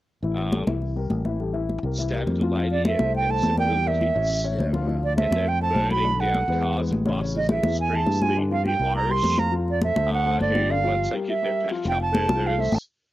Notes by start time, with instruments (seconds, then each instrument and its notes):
0.23 fingered electric bass A1, grand piano E3 E4 E5, high conga
0.38 high conga
0.52 grand piano G3 G4 A4, high conga
0.67 fingered electric bass C2, grand piano E3 E4 E5, high conga
0.82 high conga
0.96 grand piano G3 G4 A#4, high conga
1.10 fingered electric bass A1, high conga
1.25 grand piano E3 E4 E5, high conga
1.40 grand piano G3 G4 A4, high conga
1.53 grand piano E3 E4 E5, high conga
1.69 high conga
1.83 fingered electric bass C2, grand piano G3 G4 A#4
1.98 grand piano E3 E4 E5, high conga
2.12 grand piano G3 G4 A#4, high conga
2.27 fingered electric bass F2, high conga
2.41 grand piano F3 F4 F5, high conga
2.55 grand piano F3 F4 F5, high conga
2.70 flute D5, high conga
2.85 grand piano A3 A4 C5, flute E5, high conga
2.99 fingered electric bass C2, grand piano A3 A4 C5, high conga
3.15 flute G5, high conga
3.29 grand piano A3 A4 C5, flute A5, high conga
3.42 fingered electric bass E2, high conga
3.57 grand piano A#3 A#4 D5, flute G5, high conga
3.71 grand piano G3 G4 G5, high conga
3.86 grand piano A#3 A#4 D5, flute E5, high conga
4.01 high conga
4.15 fingered electric bass A1, grand piano C#4 C#5 E5
4.30 high conga
4.44 grand piano C#4 C#5 E5, high conga
4.58 fingered electric bass D2, high conga
4.73 grand piano F3 F4 F5, high conga
4.87 grand piano F3 F4 F5, high conga
5.03 flute D5, high conga
5.17 grand piano A3 A4 C5, flute E5, high conga
5.31 fingered electric bass F2, grand piano A3 A4 C5, high conga
5.47 flute G5, high conga
5.61 grand piano A3 A4 C5, flute A5, high conga
5.75 fingered electric bass B1, high conga
5.90 grand piano F#3 F#4 A4, flute B5, high conga
6.04 grand piano D3 D4 D5, high conga
6.19 grand piano F#3 F#4 A4, flute F#5, high conga
6.34 high conga
6.48 fingered electric bass E2, grand piano G#3 G#4 B4
6.63 high conga
6.77 grand piano G#3 G#4 B4, high conga
6.91 fingered electric bass A1, high conga
7.06 grand piano C#3 C#4 C#5, high conga
7.20 grand piano C#3 C#4 C#5, high conga
7.35 flute D#5, high conga
7.49 grand piano E3 E4 G#4, flute E5, high conga
7.63 fingered electric bass E2, grand piano E3 E4 G#4, high conga
7.78 flute G#5, high conga
7.92 grand piano E3 E4 G#4, flute A5, high conga
8.06 fingered electric bass G2, high conga
8.22 grand piano F3 F4 G4, flute G#5, high conga
8.36 grand piano D3 D4 D5, high conga
8.51 grand piano F3 F4 G4, flute F5, high conga
8.65 flute G5, high conga
8.79 fingered electric bass C2, grand piano G3 G4 A#4
8.95 flute A#5, high conga
9.08 grand piano G3 G4 A#4, flute C6, high conga
9.23 fingered electric bass F2, high conga
9.38 grand piano F3 F4 F5, flute A#5, high conga
9.52 grand piano F3 F4 F5, high conga
9.68 flute D5, high conga
9.81 grand piano A3 A4 C5, flute E5, high conga
9.96 fingered electric bass D2, grand piano A3 A4 C5, high conga
10.11 flute F#5, high conga
10.25 grand piano A3 A4 C5, high conga
10.39 fingered electric bass G1, flute D5, high conga
10.54 grand piano F3 F4 G4, high conga
10.69 grand piano D3 D4 D5, flute F5
10.84 grand piano F3 F4 G4
11.13 grand piano G3 G4 A#4
11.29 flute E5
11.42 grand piano G3 G4 A#4
11.71 grand piano F3 F4 F5
11.85 fingered electric bass F1, grand piano F3 F4 F5, flute G5, high conga
12.00 flute A5, high conga
12.14 grand piano A3 A4 C5, high conga
12.28 fingered electric bass C2, grand piano F3 F4 F5, high conga
12.44 flute F5, high conga
12.58 grand piano A3 A4 C5, flute E5, high conga
12.72 fingered electric bass A1, flute A5, high conga